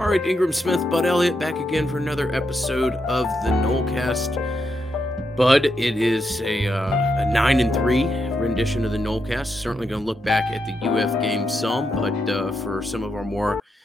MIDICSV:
0, 0, Header, 1, 3, 480
1, 0, Start_track
1, 0, Tempo, 851064
1, 19, Time_signature, 4, 2, 24, 8
1, 7670, End_track
2, 0, Start_track
2, 0, Title_t, "Grand piano"
2, 0, Program_c, 0, 0
2, 0, Control_c, 0, 64, 127
2, 27, Control_c, 0, 64, 0
2, 40, Note_on_c, 0, 71, 39
2, 65, Note_on_c, 0, 72, 51
2, 68, Note_off_c, 0, 71, 0
2, 110, Control_c, 0, 64, 127
2, 342, Note_off_c, 0, 72, 0
2, 368, Note_on_c, 0, 57, 37
2, 372, Note_on_c, 0, 60, 35
2, 374, Note_on_c, 0, 62, 31
2, 375, Note_on_c, 0, 67, 37
2, 383, Note_on_c, 0, 69, 47
2, 518, Note_off_c, 0, 69, 0
2, 532, Note_off_c, 0, 67, 0
2, 541, Note_on_c, 0, 67, 43
2, 821, Note_off_c, 0, 67, 0
2, 858, Note_on_c, 0, 69, 43
2, 1229, Note_off_c, 0, 69, 0
2, 1237, Note_on_c, 0, 69, 34
2, 1360, Note_on_c, 0, 72, 31
2, 1377, Note_off_c, 0, 69, 0
2, 1485, Note_on_c, 0, 74, 32
2, 1520, Note_off_c, 0, 72, 0
2, 1594, Note_on_c, 0, 76, 42
2, 1706, Note_off_c, 0, 74, 0
2, 1715, Note_on_c, 0, 77, 39
2, 1799, Note_off_c, 0, 76, 0
2, 1829, Note_on_c, 0, 81, 41
2, 1856, Note_off_c, 0, 77, 0
2, 1943, Note_off_c, 0, 57, 0
2, 1946, Note_off_c, 0, 60, 0
2, 1950, Control_c, 0, 64, 0
2, 1951, Note_on_c, 0, 57, 37
2, 1954, Note_off_c, 0, 62, 0
2, 1954, Note_on_c, 0, 60, 34
2, 1956, Note_on_c, 0, 64, 32
2, 1957, Note_on_c, 0, 66, 40
2, 1980, Note_on_c, 0, 78, 65
2, 1994, Note_off_c, 0, 81, 0
2, 2051, Control_c, 0, 64, 127
2, 2261, Note_off_c, 0, 78, 0
2, 2300, Note_on_c, 0, 74, 45
2, 2438, Note_off_c, 0, 74, 0
2, 2463, Note_on_c, 0, 72, 52
2, 2743, Note_off_c, 0, 72, 0
2, 2786, Note_on_c, 0, 74, 45
2, 3153, Note_on_c, 0, 68, 34
2, 3222, Note_off_c, 0, 74, 0
2, 3392, Note_on_c, 0, 69, 36
2, 3485, Note_off_c, 0, 68, 0
2, 3634, Note_on_c, 0, 71, 36
2, 3769, Note_off_c, 0, 69, 0
2, 3866, Note_off_c, 0, 57, 0
2, 3867, Note_off_c, 0, 60, 0
2, 3868, Note_off_c, 0, 64, 0
2, 3869, Note_off_c, 0, 66, 0
2, 3870, Control_c, 0, 64, 0
2, 3901, Note_on_c, 0, 77, 74
2, 3955, Control_c, 0, 64, 127
2, 3965, Note_off_c, 0, 71, 0
2, 4180, Note_off_c, 0, 77, 0
2, 4217, Note_on_c, 0, 73, 43
2, 4336, Note_on_c, 0, 56, 40
2, 4345, Note_on_c, 0, 60, 33
2, 4354, Note_off_c, 0, 73, 0
2, 4359, Note_on_c, 0, 63, 32
2, 4366, Note_on_c, 0, 65, 41
2, 4379, Note_on_c, 0, 72, 53
2, 4657, Note_off_c, 0, 72, 0
2, 4688, Note_on_c, 0, 75, 46
2, 5129, Note_off_c, 0, 75, 0
2, 5773, Note_off_c, 0, 56, 0
2, 5778, Note_off_c, 0, 60, 0
2, 5783, Control_c, 0, 64, 0
2, 5785, Note_off_c, 0, 63, 0
2, 5789, Note_off_c, 0, 65, 0
2, 5805, Note_on_c, 0, 79, 73
2, 5882, Control_c, 0, 64, 127
2, 6089, Note_off_c, 0, 79, 0
2, 6100, Note_on_c, 0, 59, 38
2, 6104, Note_on_c, 0, 60, 40
2, 6117, Note_on_c, 0, 63, 35
2, 6126, Note_on_c, 0, 77, 50
2, 6127, Note_on_c, 0, 67, 38
2, 6267, Note_off_c, 0, 77, 0
2, 6283, Note_on_c, 0, 75, 58
2, 6569, Note_off_c, 0, 75, 0
2, 6598, Note_on_c, 0, 78, 47
2, 6709, Note_off_c, 0, 60, 0
2, 6717, Note_on_c, 0, 60, 39
2, 6732, Note_on_c, 0, 62, 36
2, 6733, Note_off_c, 0, 59, 0
2, 6742, Note_off_c, 0, 63, 0
2, 6744, Control_c, 0, 64, 0
2, 6747, Note_off_c, 0, 67, 0
2, 6755, Note_on_c, 0, 63, 37
2, 6774, Note_on_c, 0, 66, 38
2, 6834, Control_c, 0, 64, 127
2, 7046, Note_off_c, 0, 78, 0
2, 7602, Note_on_c, 0, 69, 52
2, 7670, Note_off_c, 0, 60, 0
2, 7670, Note_off_c, 0, 62, 0
2, 7670, Note_off_c, 0, 63, 0
2, 7670, Note_off_c, 0, 66, 0
2, 7670, Note_off_c, 0, 69, 0
2, 7670, End_track
3, 0, Start_track
3, 0, Title_t, "Upright bass"
3, 0, Program_c, 1, 32
3, 25, Note_on_c, 1, 41, 57
3, 963, Note_off_c, 1, 41, 0
3, 987, Note_on_c, 1, 36, 60
3, 1923, Note_off_c, 1, 36, 0
3, 1950, Note_on_c, 1, 38, 58
3, 2884, Note_off_c, 1, 38, 0
3, 2920, Note_on_c, 1, 33, 59
3, 3528, Note_off_c, 1, 33, 0
3, 3552, Note_on_c, 1, 40, 45
3, 3696, Note_off_c, 1, 40, 0
3, 3719, Note_on_c, 1, 44, 46
3, 3859, Note_off_c, 1, 44, 0
3, 3875, Note_on_c, 1, 37, 66
3, 4802, Note_off_c, 1, 37, 0
3, 4825, Note_on_c, 1, 32, 58
3, 5437, Note_off_c, 1, 32, 0
3, 5459, Note_on_c, 1, 36, 45
3, 5606, Note_off_c, 1, 36, 0
3, 5618, Note_on_c, 1, 32, 44
3, 5766, Note_off_c, 1, 32, 0
3, 5774, Note_on_c, 1, 33, 58
3, 6713, Note_off_c, 1, 33, 0
3, 6729, Note_on_c, 1, 32, 63
3, 7670, Note_off_c, 1, 32, 0
3, 7670, End_track
0, 0, End_of_file